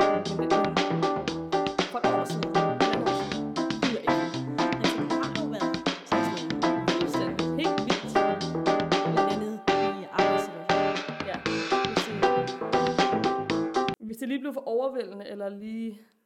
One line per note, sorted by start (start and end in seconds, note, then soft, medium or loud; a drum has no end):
0.00 0.14 G#3 medium
0.00 0.14 D4 medium
0.00 0.14 G4 medium
0.00 snare soft
0.00 closed hi-hat medium
0.00 muted conga soft
0.00 low conga medium
0.14 0.22 G2 medium
0.14 high conga medium
0.25 0.44 E2 medium
0.25 0.31 D4 soft
0.25 0.31 G4 soft
0.25 closed hi-hat medium
0.39 0.52 E3 medium
0.50 0.65 G#3 medium
0.50 0.65 D4 medium
0.50 0.65 G4 medium
0.50 snare soft
0.50 closed hi-hat medium
0.50 high conga medium
0.65 0.73 E2 medium
0.65 kick medium
0.76 0.90 D4 medium
0.76 0.91 G4 medium
0.76 snare loud
0.76 closed hi-hat medium
0.76 muted conga soft
0.90 1.03 E3 medium
0.90 0.99 E3 medium
0.90 high conga medium
0.90 low conga medium
1.02 1.16 D4 medium
1.02 1.16 G4 medium
1.02 snare soft
1.02 closed hi-hat medium
1.02 muted conga soft
1.16 1.28 D#2 medium
1.16 low conga medium
1.28 1.46 E2 loud
1.28 1.42 E3 medium
1.28 kick loud
1.28 closed hi-hat medium
1.52 1.67 D4 medium
1.52 1.67 G4 medium
1.52 closed hi-hat medium
1.52 high conga medium
1.67 muted fingered electric bass stroke soft
1.67 kick medium
1.67 closed hi-hat medium
1.78 snare loud
1.78 closed hi-hat loud
2.03 2.23 B2 medium
2.03 2.18 G#3 medium
2.03 2.18 D4 medium
2.03 2.18 G4 medium
2.03 kick medium
2.03 snare soft
2.03 closed hi-hat medium
2.03 low conga medium
2.17 high conga medium
2.29 2.39 E3 medium
2.29 2.35 D4 soft
2.29 2.35 G4 soft
2.29 closed hi-hat medium
2.43 2.56 E3 medium
2.43 kick loud
2.54 2.65 E3 medium
2.54 2.69 G#3 medium
2.54 2.69 D4 medium
2.54 2.69 G4 medium
2.54 snare soft
2.54 closed hi-hat medium
2.54 high conga medium
2.68 2.77 B2 medium
2.80 2.95 D4 medium
2.80 2.95 G4 medium
2.80 snare loud
2.80 closed hi-hat medium
2.80 muted conga soft
2.93 3.02 B1 medium
2.93 3.07 E3 medium
2.93 kick loud
2.93 high conga medium
2.93 low conga medium
3.06 3.16 C2 medium
3.06 3.20 D4 medium
3.06 3.20 G4 medium
3.06 snare soft
3.06 open hi-hat medium
3.20 3.29 C#2 medium
3.20 low conga medium
3.31 3.50 D2 loud
3.31 3.46 D3 medium
3.31 kick loud
3.31 closed hi-hat medium
3.56 3.71 C4 medium
3.56 3.71 E4 medium
3.56 closed hi-hat medium
3.56 high conga soft
3.70 3.79 D2 medium
3.70 kick medium
3.70 closed hi-hat medium
3.82 3.93 D2 medium
3.82 snare loud
3.82 closed hi-hat medium
4.07 4.18 D3 medium
4.07 4.22 F3 medium
4.07 4.22 C4 medium
4.07 4.22 E4 medium
4.07 snare soft
4.07 open hi-hat medium
4.07 muted conga soft
4.07 low conga medium
4.21 high conga medium
4.33 4.52 C3 loud
4.33 4.39 C4 soft
4.33 4.39 E4 soft
4.33 closed hi-hat medium
4.33 muted conga soft
4.47 4.60 D3 medium
4.58 4.73 F3 medium
4.58 4.73 C4 medium
4.58 4.73 E4 medium
4.58 snare soft
4.58 closed hi-hat medium
4.58 muted conga soft
4.58 high conga medium
4.73 4.81 C3 medium
4.73 kick medium
4.84 4.98 C4 medium
4.84 4.99 E4 medium
4.84 snare loud
4.84 closed hi-hat loud
4.98 5.11 D3 soft
4.98 5.07 D3 medium
4.98 high conga medium
4.98 low conga medium
5.10 5.24 C4 medium
5.10 5.24 E4 medium
5.10 closed hi-hat medium
5.23 5.32 C#2 medium
5.23 closed hi-hat medium
5.23 low conga medium
5.35 5.54 D2 medium
5.35 5.50 D3 medium
5.35 kick loud
5.35 closed hi-hat medium
5.35 muted conga soft
5.60 5.75 C4 medium
5.60 5.75 E4 medium
5.60 closed hi-hat medium
5.60 high conga medium
5.74 muted fingered electric bass stroke soft
5.74 kick loud
5.74 closed hi-hat soft
5.86 snare loud
5.86 closed hi-hat loud
6.12 6.30 A2 medium
6.12 6.26 F3 medium
6.12 6.26 C4 medium
6.12 6.26 E4 medium
6.12 kick medium
6.12 open hi-hat medium
6.12 low conga medium
6.25 high conga medium
6.37 6.43 C4 soft
6.37 6.43 E4 soft
6.37 muted fingered electric bass stroke soft
6.37 closed hi-hat medium
6.50 6.59 D2 medium
6.50 6.63 D3 medium
6.50 kick medium
6.62 6.77 F3 medium
6.62 6.77 C4 medium
6.62 6.77 E4 medium
6.62 snare soft
6.62 closed hi-hat medium
6.62 muted conga soft
6.62 high conga medium
6.77 6.85 C2 loud
6.88 7.02 C4 medium
6.88 7.02 E4 medium
6.88 snare loud
6.88 closed hi-hat loud
7.01 7.14 D3 medium
7.01 kick medium
7.01 high conga medium
7.01 low conga medium
7.13 7.23 C2 medium
7.13 7.28 C4 medium
7.13 7.28 E4 medium
7.13 closed hi-hat medium
7.13 muted conga soft
7.27 7.36 D#2 medium
7.27 low conga medium
7.39 7.57 E2 loud
7.39 7.53 E3 medium
7.39 kick loud
7.39 closed hi-hat medium
7.39 muted conga soft
7.64 7.78 D4 medium
7.64 7.79 G4 medium
7.64 closed hi-hat medium
7.64 muted conga soft
7.64 high conga medium
7.78 7.87 D2 medium
7.78 kick medium
7.78 closed hi-hat medium
7.90 snare loud
7.90 closed hi-hat loud
8.03 8.12 D2 loud
8.15 8.29 G#3 medium
8.15 8.29 D4 medium
8.15 8.30 G4 loud
8.15 closed hi-hat medium
8.15 muted conga soft
8.15 low conga medium
8.29 8.38 G2 medium
8.29 high conga medium
8.41 8.59 E2 loud
8.41 8.46 D4 soft
8.41 8.46 G4 soft
8.41 closed hi-hat medium
8.41 muted conga soft
8.55 8.67 E3 medium
8.66 8.80 G#3 medium
8.66 8.80 D4 medium
8.66 8.81 G4 medium
8.66 snare soft
8.66 closed hi-hat medium
8.66 muted conga soft
8.66 high conga medium
8.80 8.89 E2 medium
8.80 kick medium
8.92 9.06 D4 medium
8.92 9.06 G4 medium
8.92 snare loud
8.92 closed hi-hat loud
8.92 muted conga soft
9.05 9.18 E3 medium
9.05 9.14 E3 medium
9.05 high conga medium
9.05 low conga medium
9.16 9.31 D4 medium
9.16 9.31 G4 medium
9.16 closed hi-hat medium
9.16 muted conga soft
9.30 9.39 D#2 medium
9.30 closed hi-hat medium
9.30 low conga medium
9.67 9.86 E1 loud
9.67 9.85 D4 medium
9.67 9.86 G4 loud
9.67 kick loud
9.67 snare loud
9.67 crash medium
10.18 10.37 E1 loud
10.18 10.36 G#3 loud
10.18 10.36 D4 loud
10.18 10.36 G4 loud
10.18 kick medium
10.18 snare loud
10.69 10.87 E1 loud
10.69 10.87 G#3 medium
10.69 10.87 D4 loud
10.69 10.87 G4 loud
10.69 kick loud
10.69 snare loud
10.69 crash medium
10.95 snare soft
11.09 high tom medium
11.20 mid tom loud
11.34 floor tom medium
11.45 11.56 A1 loud
11.45 11.60 A2 medium
11.45 11.60 E3 medium
11.45 kick loud
11.45 crash loud
11.45 muted conga soft
11.70 11.85 C4 medium
11.70 11.86 G4 medium
11.70 closed hi-hat medium
11.70 muted conga soft
11.85 11.94 G1 medium
11.85 kick loud
11.96 snare loud
11.96 closed hi-hat loud
12.10 12.19 A1 medium
12.22 12.36 B3 medium
12.22 12.37 C4 medium
12.22 12.37 G4 loud
12.22 snare soft
12.22 closed hi-hat medium
12.22 muted conga soft
12.22 low conga medium
12.36 12.45 C2 medium
12.36 high conga medium
12.47 12.53 C4 soft
12.47 12.53 G4 soft
12.47 closed hi-hat medium
12.61 12.74 A2 medium
12.61 12.74 E3 medium
12.61 muted fingered electric bass stroke soft
12.72 12.92 E2 medium
12.72 12.87 B3 medium
12.72 12.87 C4 medium
12.72 12.87 G4 medium
12.72 kick medium
12.72 snare soft
12.72 open hi-hat medium
12.72 muted conga soft
12.72 high conga medium
12.87 kick medium
12.98 13.13 C4 medium
12.98 13.13 G4 medium
12.98 snare loud
12.98 closed hi-hat medium
12.98 muted conga soft
13.12 13.21 A2 loud
13.12 13.25 A2 soft
13.12 13.25 E3 medium
13.12 high conga medium
13.12 low conga medium
13.24 13.38 C4 medium
13.24 13.39 G4 medium
13.24 kick loud
13.24 snare soft
13.24 closed hi-hat medium
13.24 muted conga soft
13.38 13.47 G#1 medium
13.50 13.60 A1 loud
13.50 13.64 A2 medium
13.50 13.64 E3 medium
13.50 kick loud
13.50 closed hi-hat medium
13.74 13.89 C4 medium
13.74 13.90 G4 medium
13.74 closed hi-hat medium
13.74 muted conga soft
13.88 13.94 A1 medium
13.88 kick loud